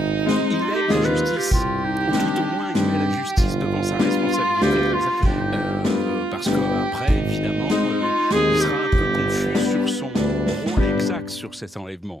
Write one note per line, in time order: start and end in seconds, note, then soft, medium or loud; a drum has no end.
0.00 0.40 G#1 medium
0.00 0.92 D#4 loud
0.26 0.58 G#3 loud
0.26 0.58 C4 medium
0.26 0.59 D#4 medium
0.26 snare medium
0.26 closed hi-hat soft
0.59 0.73 F4 medium
0.75 0.93 G4 loud
0.88 1.27 D#2 loud
0.88 1.20 G#3 medium
0.88 1.20 C4 medium
0.88 1.21 D#4 medium
0.88 1.52 F4 loud
0.88 1.06 G#4 loud
0.88 snare medium
0.88 closed hi-hat soft
1.05 1.39 B4 medium
1.37 1.52 G4 loud
1.51 2.26 C2 medium
1.51 1.86 F4 medium
1.51 2.76 G4 loud
1.51 kick medium
1.51 closed hi-hat soft
1.84 2.18 D#4 medium
2.12 2.45 D#3 medium
2.12 2.44 G3 medium
2.12 2.44 C4 medium
2.12 snare medium
2.12 closed hi-hat medium
2.17 3.08 D4 medium
2.74 3.13 G2 medium
2.74 3.07 D#3 medium
2.74 3.06 G3 medium
2.74 3.06 C4 medium
2.74 3.39 G4 loud
2.74 snare medium
2.74 closed hi-hat medium
3.37 4.12 G1 medium
3.37 5.26 F4 loud
3.37 kick medium
3.37 closed hi-hat soft
3.99 4.30 G3 medium
3.99 4.31 B3 medium
3.99 4.31 D4 loud
3.99 snare medium
3.99 closed hi-hat soft
4.33 4.64 F4 loud
4.61 4.98 D2 medium
4.61 4.93 G3 medium
4.61 4.93 B3 medium
4.61 4.93 D4 medium
4.61 4.96 G4 loud
4.61 snare medium
4.61 closed hi-hat soft
4.94 5.24 F4 loud
5.22 5.97 G1 medium
5.22 5.87 G4 medium
5.22 kick medium
5.22 closed hi-hat soft
5.27 5.83 D#4 medium
5.84 6.16 G3 medium
5.84 6.16 B3 medium
5.84 6.16 D4 medium
5.84 6.46 F4 medium
5.84 snare medium
5.84 closed hi-hat soft
6.46 6.84 G1 medium
6.46 6.78 G3 medium
6.46 6.78 B3 medium
6.46 6.78 D4 medium
6.46 7.11 G4 loud
6.46 snare medium
6.46 closed hi-hat medium
7.07 7.82 G#1 medium
7.07 8.96 D#4 loud
7.07 kick medium
7.07 closed hi-hat medium
7.70 8.01 G#3 loud
7.70 8.01 C4 medium
7.70 8.02 D#4 loud
7.70 snare medium
7.70 closed hi-hat medium
8.03 8.34 F4 loud
8.30 8.69 D#2 medium
8.30 8.63 G#3 medium
8.30 8.64 C4 medium
8.30 8.64 D#4 medium
8.30 8.62 G#4 loud
8.30 snare medium
8.30 closed hi-hat medium
8.61 10.15 G4 loud
8.92 9.67 G1 medium
8.92 10.18 B3 loud
8.92 kick medium
8.92 closed hi-hat soft
9.55 9.86 G3 loud
9.55 9.86 B3 medium
9.55 9.86 D4 medium
9.55 snare medium
9.55 closed hi-hat soft
10.15 10.53 D2 loud
10.15 10.46 G3 medium
10.15 10.46 B3 medium
10.15 10.47 D4 medium
10.15 10.78 D4 medium
10.15 snare medium
10.15 closed hi-hat medium
10.47 snare medium
10.66 snare medium
10.77 11.06 G1 medium
10.77 11.06 G3 medium
10.77 11.06 B3 medium
10.77 11.06 D4 medium
10.77 11.07 D4 medium
10.77 11.06 G4 medium
10.77 kick medium